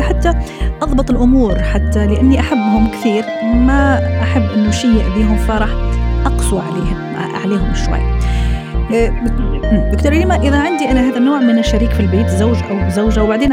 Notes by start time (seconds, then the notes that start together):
Already playing: A#1 D#3 A#3 F4 G4 D5
0.61 A#1
0.86 D#1
1.11 D#1
1.50 G#1 G#3 D#5
1.72 D#2 D#4 A#4 C5
2.51 G5
2.77 G#1
3.02 F5
3.28 A#3 E5
3.37 D5
3.51 A#1 F4
3.78 F2 D5
4.67 F2
4.93 A#1
5.18 A#1
5.56 D#1 D#3
5.82 A#1
6.11 G4
6.84 D#1
7.60 D#1
7.85 A#1
8.74 A#1
9.00 D#1
9.25 D#1
9.63 G#1 G#3 D#5
9.88 D#2 D#4 A#4
10.10 C5
10.65 G5
10.90 G#1 C5
11.41 A#3 D5
11.48 F4
11.67 A#1
11.80 A4
11.92 F2
12.81 F2
13.06 A#1
13.19 E5
13.45 F1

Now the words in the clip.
حتى أضبط الأمور حتى لأني أحبهم كثير ما أحب إنه شيء يأذيهم فرح أقسو عليهم عليهم شوي. إيه، دكتور ريما إذا عندي أنا هذا النوع من الشريك في البيت زوج أو زوجة وبعدين